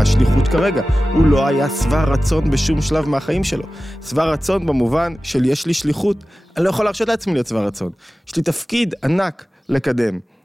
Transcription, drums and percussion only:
0.43 kick
0.58 cross-stick
0.89 kick
2.27 kick
2.88 kick
3.03 cross-stick
3.34 kick
3.80 kick
4.26 kick
4.72 kick
5.33 kick
5.48 cross-stick
5.79 kick
7.17 kick
7.78 kick
7.93 cross-stick
8.24 kick
8.70 kick

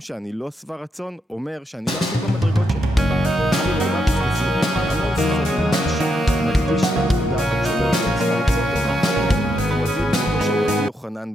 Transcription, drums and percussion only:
1.87 snare
2.01 snare
2.15 high tom
2.28 high tom
2.42 mid tom
2.56 mid tom
2.69 floor tom
2.83 floor tom
2.97 kick, closed hi-hat
3.24 closed hi-hat
3.52 snare, closed hi-hat
3.80 closed hi-hat
4.07 kick, closed hi-hat
4.35 closed hi-hat
4.62 snare, closed hi-hat
4.90 closed hi-hat
5.17 closed hi-hat
5.45 closed hi-hat
5.72 snare, closed hi-hat
6.00 closed hi-hat
6.28 kick, closed hi-hat
6.55 kick, closed hi-hat
6.83 snare, closed hi-hat
7.10 kick, closed hi-hat
7.38 closed hi-hat
7.65 closed hi-hat
7.93 snare, closed hi-hat
8.20 closed hi-hat
8.48 kick, closed hi-hat
8.75 closed hi-hat
9.03 snare, closed hi-hat
9.30 kick, closed hi-hat
9.58 closed hi-hat
9.85 closed hi-hat
10.13 snare, closed hi-hat
10.41 closed hi-hat
10.68 closed hi-hat

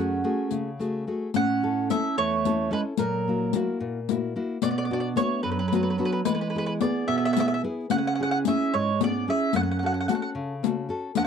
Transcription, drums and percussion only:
0.51 riq
0.80 riq
1.34 riq
1.90 riq
2.45 riq
2.97 riq
3.53 riq
4.09 riq
4.62 riq
5.17 riq
5.73 riq
6.25 riq
6.80 riq
7.36 riq
7.90 riq
8.45 riq
9.01 riq
9.53 riq
10.09 riq
10.64 riq
11.15 riq

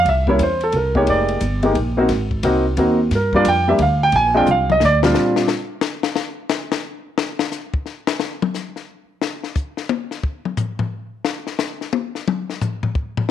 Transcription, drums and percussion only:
0.05 kick, ride
0.27 kick
0.39 kick, hi-hat pedal, ride
0.61 ride
0.72 kick, ride
0.95 kick
1.07 kick, ride
1.28 ride
1.41 kick, hi-hat pedal, ride
1.63 ride
1.75 kick, ride
2.09 kick, snare, ride
2.31 kick
2.43 kick, hi-hat pedal, ride
2.77 kick, ride
3.11 kick, snare, ride
3.33 kick
3.45 kick, hi-hat pedal, ride
3.79 kick, ride
4.12 kick, ride
4.46 hi-hat pedal, mid tom
4.70 mid tom
4.80 snare
5.03 snare
5.14 snare
5.36 snare
5.48 snare, hi-hat pedal
5.81 snare
6.03 snare
6.16 snare
6.49 snare, hi-hat pedal
6.72 snare
7.18 snare
7.39 snare
7.51 snare, hi-hat pedal
7.74 kick
7.86 snare
8.07 snare
8.20 snare
8.42 mid tom
8.54 snare, hi-hat pedal
8.76 snare
9.22 snare
9.43 snare
9.55 kick, hi-hat pedal
9.77 snare
9.89 high tom
10.11 snare
10.23 kick
10.45 mid tom
10.57 floor tom, hi-hat pedal
10.79 floor tom
11.25 snare
11.47 snare
11.59 snare, hi-hat pedal
11.81 snare
11.93 high tom
12.15 snare
12.28 mid tom
12.50 snare
12.61 floor tom, hi-hat pedal
12.83 floor tom
12.95 kick
13.17 floor tom

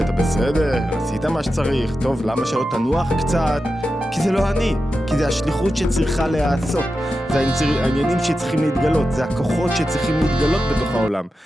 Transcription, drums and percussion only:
0.01 cowbell, low conga, maracas
0.19 cowbell, low conga, maracas
0.37 low conga, maracas
0.55 cowbell, low conga, maracas
0.73 cowbell, low conga, maracas
0.92 cowbell, high conga, maracas
1.10 high conga
1.28 cowbell, high conga, maracas
1.46 cowbell, high conga, maracas
1.64 cowbell, high conga, maracas
1.83 high conga
2.01 cowbell, high conga, maracas
2.19 high conga, maracas
2.36 cowbell, high conga, maracas
2.56 high conga
2.73 cowbell, high conga, maracas
2.92 cowbell, high conga, maracas
3.10 cowbell, high conga, low conga, maracas
3.29 high conga, low conga
3.46 cowbell, high conga, maracas
3.65 cowbell, high conga, maracas
3.83 cowbell, high conga, maracas
4.02 high conga, maracas
4.19 cowbell, high conga, maracas
4.38 cowbell, high conga, maracas
4.55 cowbell, high conga, maracas
4.74 high conga
4.92 cowbell, high conga, maracas
5.11 high conga, maracas
5.29 cowbell, high conga, maracas
5.47 high conga
5.65 cowbell, high conga, maracas
5.78 high conga
5.84 cowbell, high bongo, maracas
5.90 high conga
5.96 high bongo
6.02 cowbell, high conga, maracas
6.08 high bongo
6.21 high bongo
6.26 low conga
6.33 low bongo
6.39 cowbell, maracas
6.45 low bongo
6.50 low conga
6.57 cowbell, maracas
6.63 low conga
6.69 low bongo
6.75 high conga, maracas
6.93 high conga
7.11 high conga, maracas
7.30 high conga, maracas
7.48 high conga, maracas
7.66 high conga
7.84 high conga, maracas
8.03 high conga, maracas
8.21 high conga, maracas
8.40 high conga, maracas
8.57 high conga, maracas
8.76 high conga, maracas
8.94 high conga, low conga, maracas
9.12 high conga, low conga
9.30 high conga, maracas
9.49 high conga, maracas
9.67 high conga, maracas
9.86 high conga
10.04 high conga, maracas
10.22 high conga, maracas
10.40 high conga, maracas
10.59 high conga
10.76 high conga, maracas
10.95 high conga, maracas

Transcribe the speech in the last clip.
אתה בסדר, עשית מה שצריך, טוב, למה שלא תנוח קצת? כי זה לא אני, כי זה השליחות שצריכה להיעשות, זה העניינים שצריכים להתגלות, זה הכוחות שצריכים להתגלות בתוך העולם,